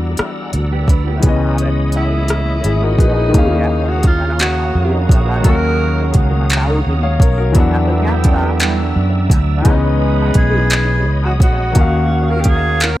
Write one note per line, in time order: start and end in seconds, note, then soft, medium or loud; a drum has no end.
0.00 0.14 E2 medium
0.00 1.18 E3 medium
0.00 1.22 G3 medium
0.00 1.20 B3 medium
0.00 1.21 D4 medium
0.00 1.22 F#4 medium
0.00 1.22 D5 medium
0.00 1.22 F#5 medium
0.00 1.20 A#5 medium
0.00 1.21 E6 medium
0.17 muted fretless electric bass stroke soft
0.17 cross-stick loud
0.17 closed hi-hat medium
0.53 1.20 D2 medium
0.53 closed hi-hat medium
0.72 0.88 B3 medium
0.72 0.88 G4 medium
0.88 1.06 D4 medium
0.88 1.06 B4 medium
0.88 kick medium
0.88 closed hi-hat medium
1.07 1.40 B3 medium
1.07 1.40 G4 medium
1.20 3.28 E3 medium
1.20 3.29 G#3 medium
1.20 3.32 C#5 medium
1.20 3.32 D#5 medium
1.20 3.32 B5 medium
1.20 3.32 D#6 medium
1.20 kick loud
1.20 closed hi-hat medium
1.24 2.60 C#2 medium
1.24 3.30 B3 medium
1.24 3.31 C#4 medium
1.29 2.64 D#5 medium
1.58 closed hi-hat soft
1.92 2.85 E4 medium
1.92 closed hi-hat soft
2.28 cross-stick medium
2.28 closed hi-hat medium
2.64 2.96 G#1 medium
2.64 2.81 E4 soft
2.64 2.81 G#4 medium
2.64 closed hi-hat medium
2.82 3.00 D#4 medium
2.82 2.99 F#4 soft
2.82 2.98 A#4 medium
2.99 3.31 A#1 medium
2.99 3.90 D#4 loud
2.99 3.15 G#4 medium
2.99 3.16 B4 medium
2.99 kick medium
2.99 closed hi-hat medium
3.17 3.50 E4 soft
3.17 3.50 G#4 soft
3.30 5.39 C#3 medium
3.30 5.38 D#3 medium
3.34 4.71 D#2 loud
3.34 5.41 A#3 medium
3.34 5.41 C#4 medium
3.34 7.51 C#5 medium
3.34 7.51 F5 medium
3.34 9.61 A#5 medium
3.34 7.51 D#6 medium
3.34 kick loud
3.34 closed hi-hat medium
3.38 5.42 F5 medium
3.89 4.05 F#4 medium
4.03 4.38 F4 loud
4.03 kick medium
4.03 closed hi-hat medium
4.39 7.16 C#3 medium
4.39 7.16 A#3 medium
4.39 7.16 F#4 medium
4.39 5.06 F#4 loud
4.39 clap loud
4.39 closed hi-hat medium
4.75 5.06 F2 medium
5.09 5.41 A#1 medium
5.09 kick loud
5.09 closed hi-hat medium
5.41 7.49 D#3 medium
5.41 7.50 F#3 medium
5.41 closed hi-hat medium
5.45 6.11 D#2 loud
5.45 7.51 A#3 medium
5.45 7.52 C#4 medium
5.45 6.20 A#4 loud
5.45 kick loud
5.49 6.50 F#4 medium
6.14 6.81 C#2 medium
6.14 kick medium
6.14 closed hi-hat medium
6.50 clap loud
6.50 closed hi-hat medium
6.87 7.17 D#2 medium
7.03 7.19 C#5 medium
7.03 7.19 F5 medium
7.20 7.56 B1 medium
7.20 7.36 A#4 medium
7.20 7.37 C#5 medium
7.20 kick medium
7.20 closed hi-hat medium
7.38 7.71 F#4 soft
7.38 7.71 A#4 medium
7.52 9.60 E3 medium
7.52 9.60 F#3 medium
7.52 9.62 B3 medium
7.52 9.64 D5 medium
7.52 kick loud
7.52 closed hi-hat medium
7.56 8.92 E2 loud
7.56 9.27 D3 medium
7.56 9.27 B3 medium
7.56 9.63 D4 medium
7.56 9.64 E5 medium
7.56 9.27 G5 medium
7.56 9.64 E6 medium
7.60 9.64 F#5 medium
8.08 8.25 D4 medium
8.08 8.24 B4 medium
8.24 8.42 C#4 medium
8.24 8.42 A4 medium
8.24 kick medium
8.24 closed hi-hat medium
8.42 8.59 B3 medium
8.42 8.59 G4 medium
8.60 8.77 G3 medium
8.60 8.77 E4 medium
8.60 clap medium
8.60 closed hi-hat medium
8.78 9.62 F#3 medium
8.78 9.62 D4 medium
8.96 9.27 F#2 medium
9.30 9.62 D2 loud
9.30 kick medium
9.30 closed hi-hat medium
9.62 11.70 E3 medium
9.62 11.71 G#3 medium
9.62 12.97 C#5 medium
9.62 11.74 D#5 medium
9.62 11.74 B5 medium
9.62 12.97 D#6 medium
9.62 kick loud
9.62 closed hi-hat medium
9.66 10.32 C#2 medium
9.66 11.38 G#3 medium
9.66 11.72 B3 medium
9.66 11.73 C#4 medium
9.66 11.38 E4 medium
9.66 11.38 B4 medium
9.70 11.74 D#4 medium
10.34 11.07 B1 medium
10.34 11.20 G#4 medium
10.34 kick medium
10.34 closed hi-hat medium
10.70 clap loud
10.70 closed hi-hat medium
11.07 11.41 C#2 medium
11.26 11.33 F#4 medium
11.40 11.73 A#1 medium
11.40 12.32 F#4 medium
11.40 kick loud
11.40 closed hi-hat medium
11.72 12.97 D#3 medium
11.72 12.97 F#4 medium
11.72 12.97 F5 medium
11.72 kick loud
11.72 closed hi-hat medium
11.76 12.97 D#2 loud
11.76 12.97 A#3 medium
11.76 12.97 C#4 medium
11.76 12.97 F#4 medium
11.76 12.97 A#4 medium
11.76 12.97 F5 medium
11.80 12.97 F5 medium
12.31 12.42 A#4 loud
12.41 12.50 G4 medium
12.41 closed hi-hat medium
12.46 12.84 G#4 loud
12.46 kick medium
12.80 12.97 A#4 loud
12.80 clap loud
12.80 closed hi-hat medium